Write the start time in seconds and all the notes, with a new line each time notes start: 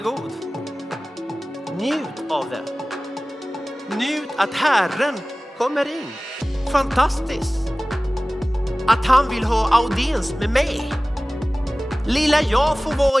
Already playing: C#3 F#3 A3 F#4 A4, riser
0.04 F#5, closed hi-hat
0.17 E4 C#5, closed hi-hat, mid tom, low woodblock
0.29 F#4, closed hi-hat
0.42 C#4 F#4, closed hi-hat
0.54 C#5, closed hi-hat, mid tom, low woodblock
0.67 C#5, closed hi-hat
0.79 C#5, closed hi-hat
0.92 A5, clap, closed hi-hat, mid tom, low woodblock
1.04 F#5, closed hi-hat
1.17 E4 C#5, closed hi-hat
1.29 F#4, closed hi-hat, mid tom, low woodblock
1.42 C#4 F#4, closed hi-hat
1.54 C#5, closed hi-hat
1.67 C#5, closed hi-hat, mid tom, low woodblock
1.79 C#5, closed hi-hat
1.92 A5, clap, closed hi-hat
2.04 F#5, closed hi-hat, mid tom, low woodblock
2.17 E4 C#5, closed hi-hat
2.29 F#4, closed hi-hat
2.42 D3 B3 C#4 F#4 B4, closed hi-hat, mid tom, low woodblock
2.54 C#5, closed hi-hat
2.67 C#5, closed hi-hat
2.79 C#5, closed hi-hat, mid tom, low woodblock
2.92 C#4 F#4, clap, closed hi-hat
3.04 C#5, closed hi-hat
3.17 C#5, closed hi-hat, mid tom, low woodblock
3.29 C#5, closed hi-hat
3.42 C#4 F#4, closed hi-hat
3.54 C#5, closed hi-hat, mid tom, low woodblock
3.67 C#5, closed hi-hat
3.79 C#5, closed hi-hat
3.92 C#4 F#4, clap, closed hi-hat, mid tom, low woodblock
4.04 C#5, closed hi-hat
4.17 C#5, closed hi-hat
4.29 C#5, closed hi-hat, mid tom, low woodblock
4.42 E3 G3 C#4 F#4 G4, closed hi-hat
4.54 C#5, closed hi-hat
4.67 C#4 F#4, closed hi-hat, mid tom, low woodblock
4.79 C#5, closed hi-hat
4.92 C#4 F#4, clap, closed hi-hat
5.04 C#5, closed hi-hat, mid tom, low woodblock
5.17 C#4 F#4, closed hi-hat
5.29 C#5, closed hi-hat
5.42 reverse cymbal
6.42 C#3 F#3 A3 C#4 F#4 A4, kick, closed hi-hat, crash, impact
6.54 F#1 C#5, closed hi-hat
6.67 F#1 C#5, closed hi-hat, low woodblock
6.79 F#1 C#5, closed hi-hat
6.92 A5, kick, clap, closed hi-hat
7.04 F#1 F#5, closed hi-hat, low woodblock
7.17 F#1 E4 C#5, closed hi-hat
7.29 F#1 F#4, closed hi-hat
7.42 F#4, kick, closed hi-hat, low woodblock
7.54 F#1 C#5, closed hi-hat
7.66 F#1 C#5, closed hi-hat, mid tom
7.79 F#1 A4, closed hi-hat, low woodblock
7.92 F#4, kick, clap, closed hi-hat
8.04 F#1 F#5, closed hi-hat, mid tom
8.17 F#1 C#5, closed hi-hat, low woodblock
8.29 F#1 F#4, closed hi-hat
8.42 F#4, kick, closed hi-hat
8.54 F#1 C#5, closed hi-hat, low woodblock
8.67 F#1 C#5, closed hi-hat, mid tom
8.79 F#1 C#5, closed hi-hat
8.92 A5, kick, clap, closed hi-hat, low woodblock
9.04 F#1 F#5, closed hi-hat
9.17 F#1 C#5, closed hi-hat
9.29 F#1 F#4, closed hi-hat, low woodblock
9.42 E4 F#4, kick, closed hi-hat
9.54 F#1 C#5, closed hi-hat
9.67 F#1 C#5, closed hi-hat, low woodblock
9.79 F#1 A4, closed hi-hat
9.92 F#4, kick, clap, closed hi-hat
10.04 F#1 F#5, closed hi-hat, low woodblock
10.17 F#1 C#5, closed hi-hat
10.29 F#1 F#4, closed hi-hat, mid tom
10.42 D3 B3 D4 F#4 B4, kick, closed hi-hat, low woodblock
10.54 B1 C#5, closed hi-hat
10.67 B1 C#5, closed hi-hat
10.79 B1 D5, closed hi-hat, low woodblock
10.92 A5, kick, clap, closed hi-hat
11.04 B1 F#5, closed hi-hat
11.17 B1 C#4 C#5, closed hi-hat, low woodblock
11.29 B1 F#4, closed hi-hat
11.42 F#4, kick, closed hi-hat
11.54 B1 D5, closed hi-hat, low woodblock
11.67 B1 C#5, closed hi-hat, mid tom
11.79 B1 A4, closed hi-hat
11.92 A3 F#4, kick, clap, closed hi-hat, low woodblock
12.04 B1 F#5, closed hi-hat, mid tom
12.17 B1 C#5, closed hi-hat
12.29 B1 F#4, closed hi-hat, low woodblock
12.42 B2 E3 G3 E4 F#4 G4, kick, closed hi-hat
12.54 E1 C#5, closed hi-hat
12.67 E1 C#5, closed hi-hat, mid tom, low woodblock
12.79 E1 D5, closed hi-hat
12.92 A5, kick, clap, closed hi-hat
13.04 E1 F#5, closed hi-hat, low woodblock